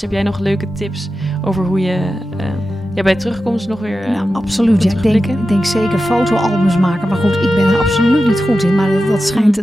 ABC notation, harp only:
X:1
M:4/4
L:1/8
Q:1/4=52
K:Gm
V:1 name="Harp" clef=bass
(3G,, D, B, (3D, D D, (3G,, G, C (3G, D G, | (3G,, D, B, (3D, D D, (3G,, B, D, (3B, D D, |]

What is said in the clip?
Heb jij nog leuke tips over hoe je eh, ja, bij terugkomst nog weer... eh, Nou, absoluut. Ja, ik, denk, denk zeker fotoalbums maken. Maar goed, ik ben er absoluut niet goed in. Maar dat, dat schijnt Mm.